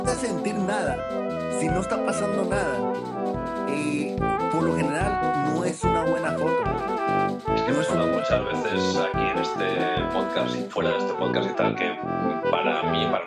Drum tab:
SD |-oooooo-|--o-oooo|--o-o-oo|--o-oo-o|
BD |o-------|o-------|o-------|o-------|

SD |-ooooooo|--ooooo-|--ooooo-|--ooooo-|
BD |o-------|o-------|o-------|o-------|

SD |-ooooooo|--ooooo-|--ooooo-|--ooooo-|
BD |o-------|o-------|o-------|o-------|

SD |-ooooooo|--------|--------|--------|
BD |o-------|--------|--------|--------|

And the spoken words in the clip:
te hace sentir nada, si no está pasando nada, eh, por lo general no es una buena foto. Es que hemos hablado muchas veces aquí en este podcast y fuera de este podcast y tal, que mm, para mí y para